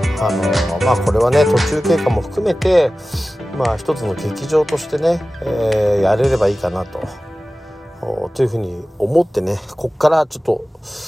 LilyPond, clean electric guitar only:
\new Staff \with { instrumentName = "Clean electric guitar" } { \time 4/4 \key e \minor \tempo 4 = 116 <fis b d' fis'>8 r16 <fis b d' fis'>16 r8 <fis b d' fis'>8 r8 <fis b d' fis'>8 <fis b d' fis'>8 r16 <fis b d' fis'>16 | r1 | r1 | r1 |
r1 | }